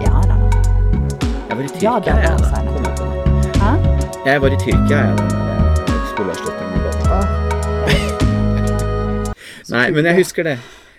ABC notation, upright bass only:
X:1
M:4/4
L:1/8
Q:"Swing 16ths" 1/4=103
K:G#m
V:1 name="Upright bass" clef=bass
F,,,3 C,, z3 C,,- | C,,3 C,, F,,, C,, z F,, | G,,,3 D,, z3 D,,- | D,,3 D,, G,,,4 |]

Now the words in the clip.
Ja da da. Jeg var i Tyrkia, Ja, da, da, jeg, da. Kom jeg på det. Hæ? Jeg var i Tyrkia, jeg, den der eh, skoleavslutningen. Jeg gadd ikke. Åh, Nei, men jeg husker det.